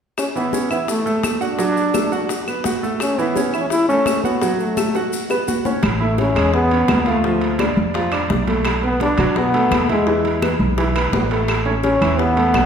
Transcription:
0.18 C#4, high bongo, high conga, claves, maracas
0.36 E3 B3 E4, high conga, maracas
0.53 C#4 C#5, high bongo, high conga, maracas
0.70 B3 E4 E5, high conga, claves, maracas
0.88 A3, high bongo, high conga, maracas
1.06 A3 A4, high conga, maracas
1.23 high bongo, low bongo, high conga, claves, maracas
1.41 D4 F#4 F#5, maracas
1.59 F#3 F#4, high bongo, high conga, maracas
1.76 high bongo, high conga, maracas
1.94 A3 A4, high bongo, high conga, claves, maracas
2.12 F#4 F#5, high bongo, high conga, maracas
2.29 high bongo, high conga, maracas
2.47 B3 B4, high bongo, high conga, claves, maracas
2.64 F#4 F#5, high bongo, low bongo, high conga, maracas
2.83 A3 A4, maracas
3.00 C#4, high bongo, high conga, claves, maracas
3.18 E3 B3 E4, high conga, maracas
3.35 C#4 C#5, high bongo, high conga, maracas
3.53 E4 E5, high conga, claves, maracas
3.61 C#4
3.70 E4, high bongo, high conga, maracas
3.89 A3 C#4 A4, high conga, maracas
4.06 high bongo, low bongo, high conga, claves, maracas
4.24 B3 F#4 F#5, high conga, maracas
4.42 F#3 F#4, high bongo, high conga, maracas
4.59 A3, high bongo, high conga, maracas
4.77 A3 A4, high bongo, high conga, claves, maracas
4.95 F#4 F#5, high bongo, high conga, maracas
5.13 high conga, maracas
5.30 B3 B4, high bongo, high conga, claves, maracas
5.48 F#4 F#5, high conga, maracas
5.65 C#4 C#5, low bongo, high conga, maracas
5.83 A1, high bongo, high conga, high timbale, claves
6.00 A3 E4 E5, high conga
6.18 C#4, high bongo, high conga, high timbale
6.35 E2 G#3 G#4, high conga, high timbale, claves
6.54 B3, high bongo, high conga
6.71 C#4 C#5, high conga, high timbale
6.88 D2, high bongo, low bongo, high conga, high timbale, low timbale, claves
7.06 A3 F4 F5, high timbale
7.24 F3 F4, high bongo, high conga
7.41 high bongo, high conga, high timbale
7.59 D4 D5, high bongo, high conga, high timbale, claves
7.77 F2, high bongo, high conga
7.94 F3 F4, high bongo, high conga, high timbale
8.12 D4 D5, high bongo, high conga, high timbale, claves
8.30 B1, high bongo, low bongo, high conga
8.47 A3 A4, high conga, high timbale
8.65 high bongo, high conga, high timbale, claves
8.83 B3 B4, high conga
9.00 D4, high bongo, high conga, high timbale
9.18 B2 F#3 F#4, high conga, high timbale, claves
9.36 B3, high bongo, high conga
9.54 A3 A4, high conga, high timbale
9.71 E2, high bongo, low bongo, high conga, high timbale, claves
9.89 G#3 E4 E5, high conga, high timbale
10.07 E3 E4, high bongo, high conga
10.25 high bongo, high conga, high timbale
10.42 B3 B4, high bongo, high conga, high timbale, claves
10.59 B1, high bongo, high conga
10.78 E3 E4, high bongo, high conga, high timbale
10.95 B3 B4, high bongo, high conga, high timbale, claves
11.13 A1, high bongo, low bongo, high conga, low timbale
11.31 A3 A4, high timbale
11.48 high bongo, high conga, high timbale, claves
11.65 A3 C#4 C#5, high conga
11.83 C#4, high bongo, high conga, high timbale
12.01 E2 E3 E4, high conga, high timbale, claves
12.19 B3, high bongo, high conga
12.37 A3 A4, high conga, high timbale
12.54 B1, high bongo, low bongo, high conga, high timbale, low timbale, claves

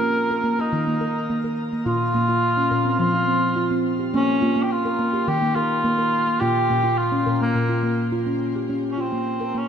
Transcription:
Already playing: A#4
0.02 A#3
0.31 A#4
0.44 A#3
0.59 D#4 A#4
0.72 D#3
0.88 A#3
1.01 A#4
1.30 A#3
1.44 A#4
1.73 A#3
1.86 A#2 F4
2.14 A#2 A#3
2.29 F4
2.57 C#4
2.71 A#2 A#4
2.85 C4
2.99 F3 F4
3.14 F4
3.28 C4
3.56 F4
3.71 C4
3.99 G4
4.14 A#3 C#4
4.42 A#3 F4
4.56 A#3
4.63 G4
4.72 F4
4.85 A#4
4.99 A#3
5.14 G4
5.28 D#3 G4
5.42 A#3
5.55 F4 A#4
5.84 A#3
5.98 A#4
6.27 A#3
6.41 A#2 F4 G4
6.70 A#2 A#3
6.84 F4
6.98 F4
7.12 C#4
7.26 A#2 A#4
7.41 A#3
7.55 A#2
7.69 F4
7.83 A#3
8.12 F4
8.27 C#4
8.56 G4
8.70 C#4
8.91 C#4
8.98 C4 F4
9.12 A#3
9.41 A#4
9.54 A#3 C#4

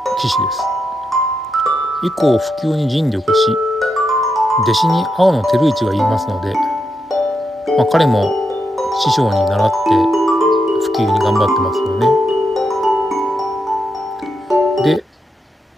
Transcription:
0.06 C5 B5
0.32 C6
0.59 E5 G5 B5
1.12 C6
1.54 E6
1.66 B4 D6
2.20 D5 G5
3.28 A4 E6
3.81 C5 E5 F#6
3.96 D6
4.09 C6
4.23 B5
4.36 A5
4.50 C6
4.63 B5
4.77 A5
4.90 B4 G5
5.44 D5 B5
5.71 B5
5.99 C4 C5 E5 A5
6.54 D4 A5
7.11 B4 D5 G5
7.67 D4 A4 F#5
7.95 A5
8.23 G4 G5
8.50 B4
8.78 C5 B5
8.92 G5
9.05 B4 A5
9.32 D5 G5
9.59 B4 A5
9.73 B5
9.86 E4 A5
10.13 G4 B5
10.28 D6
10.41 A4 C6
10.68 G4
10.95 E5 G5
11.08 A5
11.21 G4 B5
11.35 D6
11.48 C4 C6
11.75 G4
12.02 A4 A5
12.28 G4
12.56 C5 G5
12.71 B5
12.83 G4 A5
13.11 D4 B5
13.39 G5
13.67 A5
13.95 G5
14.22 D4
14.50 F#4 D5 A5
14.78 G4 G5

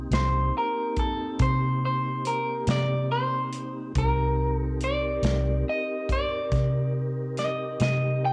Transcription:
Already playing: A#3 C4 D#4 G4
0.11 C2 C5, snare, closed hi-hat
0.58 A#4
0.97 A4, kick, closed hi-hat
1.39 C3 C5, kick, closed hi-hat
1.85 C5
2.25 A#4, closed hi-hat
2.67 C3 D5, snare, closed hi-hat
3.12 C5
3.53 closed hi-hat
3.95 C2 C4 D#4 G4 A#4, kick, closed hi-hat
4.57 A4
4.81 D5, closed hi-hat
5.23 C2, snare, closed hi-hat
5.69 D#5
6.09 D5, kick, closed hi-hat
6.52 C3, kick, snare, closed hi-hat
7.37 D#5, snare, closed hi-hat
7.80 C3 D#5, snare, closed hi-hat
8.25 G5

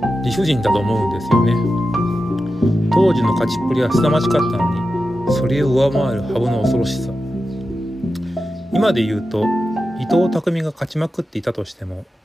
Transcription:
0.03 C2 C3 G5
0.37 G4
0.67 G3 A#5
1.01 G4
1.31 A#1 A#2 C6
1.64 D4
1.94 F3 D6
2.30 D4
2.62 A1 A2
2.92 C4 A#5
3.24 C6
3.28 F3
3.61 C4
3.90 A#2 D6
3.94 A#1 E6
4.07 D6
4.14 E6
4.24 F4 D6
4.31 E6
4.39 D6
4.60 F3 A#5
4.93 F4
5.27 C2 C3 C5
5.61 G4
5.95 G3 E5
6.29 G4
6.46 F5
6.64 C2 C3 E5
6.98 E4
7.33 G3
7.70 E4
8.03 F2
8.37 E5
8.71 A3 C4 F4 F5
9.41 A3 C4 F4 A5
9.76 G5
10.09 A3 C4 F4 F5

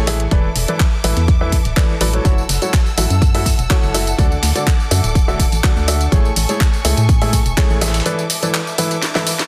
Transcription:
Already playing: A1 A4 G#5 C#6
0.07 E3 E4 G#4 A4 E5, snare, closed hi-hat, open hi-hat
0.20 closed hi-hat
0.31 E1 E3 E4 A4 B4 D5 E5 D6, kick, closed hi-hat
0.56 E1, closed hi-hat, open hi-hat
0.68 E3 E4 A4 B4 D5, closed hi-hat
0.80 kick, snare, clap, closed hi-hat
1.04 A1 E3 E4 A4 B4 E5, closed hi-hat, open hi-hat
1.17 E2, closed hi-hat
1.28 kick, closed hi-hat
1.41 E3 E4 A4 B4 E5
1.52 kick, closed hi-hat, open hi-hat
1.65 D1, closed hi-hat
1.77 E3 E4 A4 B4 D5, kick, snare, clap, closed hi-hat
2.01 A1 F#3 E4 A4 B4 D5, closed hi-hat, open hi-hat
2.13 F#3 E4 A4 B4 C#5, closed hi-hat
2.25 F#1 F#3 E4 F#4 A4 C#5 F#5 E6, kick, closed hi-hat, tambourine
2.38 tambourine
2.49 F#1, snare, closed hi-hat, open hi-hat, tambourine
2.62 F#3 E4 F#4 A4 C#5, closed hi-hat, tambourine
2.73 kick, snare, clap, closed hi-hat, tambourine
2.86 closed hi-hat, tambourine
2.98 A1 F#3 E4 F#4 A4 E5, closed hi-hat, open hi-hat, tambourine
3.10 F#2, closed hi-hat, tambourine
3.22 kick, closed hi-hat, tambourine
3.35 F#3 E4 F#4 A4 E5, open hi-hat, tambourine
3.46 kick, snare, closed hi-hat, open hi-hat, tambourine
3.59 E1, closed hi-hat, tambourine
3.70 F#3 E4 F#4 A4 C#5, kick, snare, clap, closed hi-hat, tambourine
3.83 F#1, tambourine
3.94 E4 F#4 A4 E5, snare, closed hi-hat, open hi-hat, tambourine
4.07 closed hi-hat, tambourine
4.19 D2 D3 D4 F#4 A4 D5 D6, kick, closed hi-hat, tambourine
4.32 tambourine
4.43 D2, snare, closed hi-hat, open hi-hat, tambourine
4.55 D3 D4 F#4 A4 D5, closed hi-hat, tambourine
4.67 kick, clap, closed hi-hat, tambourine
4.80 tambourine
4.91 F#2 D3 D4 F#4 A4 E5, closed hi-hat, open hi-hat, tambourine
5.04 D1, closed hi-hat, tambourine
5.15 kick, closed hi-hat, tambourine
5.28 D3 D4 F#4 A4 E5, tambourine
5.40 kick, closed hi-hat, open hi-hat, tambourine
5.52 A1, closed hi-hat, tambourine
5.64 D3 D4 F#4 A4 D5, kick, snare, clap, closed hi-hat, tambourine
5.76 D2, tambourine
5.88 D4 F#4 A4 E5, closed hi-hat, open hi-hat, tambourine
6.01 closed hi-hat, tambourine
6.12 A1 A3 E4 G#4 A4 C#5 G#5 C#6, kick, closed hi-hat, tambourine
6.25 tambourine
6.36 A1, snare, closed hi-hat, open hi-hat, tambourine
6.49 A3 E4 G#4 A4 C#5, closed hi-hat, tambourine
6.60 kick, snare, clap, closed hi-hat, tambourine
6.73 closed hi-hat, tambourine
6.85 C#2 A3 E4 G#4 A4 E5, closed hi-hat, open hi-hat, tambourine
6.97 A2, closed hi-hat, tambourine
7.09 kick, closed hi-hat, tambourine
7.22 A3 E4 G#4 A4 E5, open hi-hat, tambourine
7.33 kick, snare, closed hi-hat, open hi-hat, tambourine
7.46 E1, closed hi-hat, tambourine
7.57 A3 E4 G#4 A4 C#5, kick, snare, clap, closed hi-hat, tambourine
7.70 A1, tambourine
7.81 E3 E4 G#4 A4 E5, snare, closed hi-hat, open hi-hat, tambourine
7.88 snare, closed hi-hat
7.94 snare, closed hi-hat, tambourine
8.00 snare, closed hi-hat
8.06 E3 E4 A4 B4 D5 E5 D6, closed hi-hat, tambourine
8.19 tambourine
8.30 closed hi-hat, open hi-hat, tambourine
8.43 E3 E4 A4 B4 D5, closed hi-hat, tambourine
8.54 snare, clap, closed hi-hat, tambourine
8.67 tambourine
8.78 E3 E4 A4 B4 E5, closed hi-hat, open hi-hat, tambourine
8.91 closed hi-hat, tambourine
9.02 snare, closed hi-hat, tambourine
9.15 E3 E4 A4 B4 E5, snare, tambourine
9.27 snare, closed hi-hat, open hi-hat, tambourine
9.39 snare, closed hi-hat, tambourine

